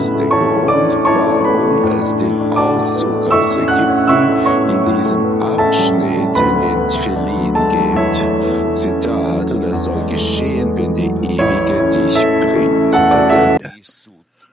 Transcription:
Already playing: A2 A3 B3 C#4 D4 E4 B4 E5 B5
0.15 A3
0.31 E3 C#5 A5 C#6
0.52 C#4
0.68 D4 D5 D6
0.90 C#4
1.05 E4 C#5 A5 C#6
1.26 A3
1.44 B3 B4 B5
1.65 A3
1.83 A2
2.02 D4
2.20 E4
2.40 D4
2.56 F#4 D5 A5 D6
2.77 A3
2.96 B3
3.14 A3
3.31 A2 E5 C#6 E6
3.50 C#4
3.68 D4 F#5 F#6
3.89 C#4
4.07 E4 E5 C#6 E6
4.29 A3
4.46 B3 C#5 C#6
4.65 A3
4.86 A2
5.06 A3
5.24 B3
5.42 A3
5.58 C#4 A4 E5 A5
5.78 G3
5.97 A3
6.17 G3
6.35 D2 B4 B5
6.56 A3
6.76 B3
6.95 A3
7.16 D4
7.36 F#3
7.55 G#3 A4 A5
7.78 F#3
7.92 E2
7.96 E4 C#5 E5
8.20 A3
8.43 B3
8.65 A3
8.88 C#4
9.10 E3
9.30 F#3
9.51 E3
9.73 E2
9.94 G#3
10.15 A3
10.36 G#3
10.57 B3
10.78 E3
10.99 F#3
11.21 E3
11.39 A1 E4 C#5
11.79 E3 A3 C#4
12.15 A4 E5
12.55 E3 A3 C#4
12.93 E2 A4 F#5
13.11 F#4 D5
13.30 E3 A3 C#4 A4 E5

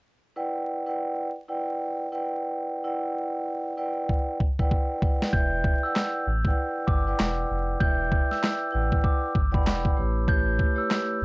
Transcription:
0.36 E4 B4 D5 F#5 G5
0.86 E4 B4 D5 F#5 G5
1.48 E4 B4 D5 F#5 G5
2.12 E4 B4 D5 F#5 G5
2.84 E4 B4 D5 F#5 G5
3.77 E4 B4 D5 F#5 G5
4.09 kick
4.40 kick
4.59 E4 B4 D5 F#5 G5, kick
4.71 kick
5.02 E4 B4 D5 F#5 G5, kick
5.22 snare
5.33 E1 E4 B4 D5 E5 G5 G6, kick
5.64 kick
5.83 E4 B4 D5 F#5 G5 E6
5.96 snare, clap
6.27 A1
6.45 E4 B4 D5 F#5 G5, kick
6.87 G1 D6, kick
7.07 E4 B4 D5 F#5 G5
7.19 E1, snare, clap
7.50 F1
7.80 E1 E4 B4 D5 E5 G5 G6, kick
8.12 kick
8.31 E6, snare
8.44 snare, clap
8.72 A1 E4 B4 D5 F#5 G5
8.92 kick
9.04 D6, kick
9.35 G1, kick
9.52 E4 B4 D5 F#5 G5 B5, kick
9.67 E1, snare, clap
9.85 kick
9.97 A1 A3 E4 G4 B4 C#5
10.27 A3 E4 G4 B4 C#5 G6, kick
10.59 kick
10.75 A3 E4 G4 B4 C#5 E6
10.91 snare, clap

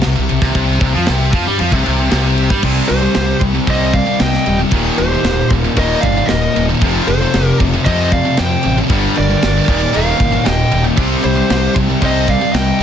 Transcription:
0.01 C3, snare, crash
0.06 C2
0.16 C2 C3
0.29 C2 C3, crash
0.42 C2 C3, kick, snare
0.54 C2 C3, kick, crash
0.81 C2 C3, kick, crash
0.94 F2 F3
1.06 C2 C3, snare, crash
1.33 F2 F3, kick, crash
1.47 G2 G3
1.59 F2 F3, crash
1.72 C2 C3, kick
1.86 C2 C3, crash
2.11 C2 C3, snare, crash
2.38 crash
2.50 G2 G3, kick, snare
2.63 C2 C3 G3 C4, kick, crash
2.88 C2 C3 G3 G4 C5, crash
3.02 C3 G3
3.14 C2 C3 G3, snare, crash
3.41 C2 C3 G3, kick, crash
3.55 C3 G3
3.67 C2 C3 G3 C4 C5 D#5, kick, crash
3.93 C3 G3 D5 F5, kick, crash
4.06 C3 G3
4.20 C2 C3 G3 D#5 G5, snare, crash
4.33 snare
4.46 D#1 C3 G3, crash
4.59 C3 G3
4.71 D#1 D#2 A#2 D#3, kick, crash
4.98 D#1 D#2 A#2 G4 C5, crash
5.14 D#2 A#2
5.24 D#1 D#2 A#2, snare, crash
5.50 D#1 D#2 A#2, kick, crash
5.64 D#2 A#2
5.76 D#1 D#2 A#2 D#3 A#4 D#5, kick, crash
6.00 G1 D5 F5, kick, crash
6.05 D#2 A#2
6.18 D#2 A#2
6.26 A#4 D#5, snare, crash
6.30 D#1 D#2 A#2
6.56 D#1 D#2 A#2, crash
6.69 D#2 A#2
6.81 F1 F2 C3 F3, kick, crash
7.08 F1 F2 C3 A4 C5, crash
7.22 F2 C3
7.34 F1 F2 C3, snare, crash
7.60 F1 F2 C3, kick, crash
7.74 F2 C3
7.85 F2 C3 F3 C5 D#5, kick, crash
8.11 F2 C3 D5 F5, kick, crash
8.25 F2 C3
8.37 F2 C3 G5, snare, crash
8.41 C5
8.63 A1 F2 C3, crash
8.77 F2 C3
8.89 G1 G2 D3 G3, kick, crash
9.16 G1 G2 D3 A#4 D5, crash
9.29 G2 D3
9.42 G1 G2 D3, snare, crash
9.68 D#1 D#2 A#2 D#3, kick, crash
9.81 D#2 A#2
9.93 D#1 D#2 A#2 D#3 A#4 F5, crash
10.20 G1 D#2 A#2, kick, crash
10.32 D#2 A#2
10.44 D#1 D#2 A#2 D#5 G5, snare, crash
10.72 D#1 D#2 A#2, crash
10.84 D#2 A#2
10.96 C2 C3 G3 C4, kick, crash
11.22 C2 C3 G3 G4 C5, crash
11.36 C3 G3
11.50 C2 C3 G3, snare, crash
11.76 C2 C3 G3, kick, crash
11.90 C3 G3
12.02 C2 C3 G3 C4 C5 D#5, kick, crash
12.28 C3 G3 D5 F5, kick, crash
12.41 C3 G3
12.53 C2 C3 G3 D#5 G5, snare, crash

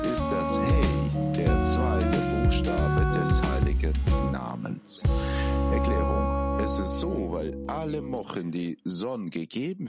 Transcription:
Already playing: D#4
0.04 muted upright bass stroke, snare, ride
0.16 D#2 C#4, ride
0.48 G#3 C#4 E4 B4
0.69 muted upright bass stroke, kick, ride
0.82 D2, snare, hi-hat pedal, ride
1.13 F#3 D#4 C#5 F5
1.34 ride
1.46 D#2 F#4, kick, ride
2.01 F4, ride
2.10 C#2 F#3 D#4 F4 C#5, snare, hi-hat pedal, ride
2.45 kick
2.64 F4, muted upright bass stroke, snare, ride
2.77 D2 F#4, ride
2.98 kick
3.08 F#3 C4 E4 B4
3.29 muted upright bass stroke, kick, ride
3.42 C2, snare, hi-hat pedal, ride
3.62 kick
3.95 ride
4.03 C#2 G#3 C#4
4.07 C#4 E4 B4, kick, snare
5.01 C#2 G#3 C#4, kick, crash
5.07 C#4 E4 B4

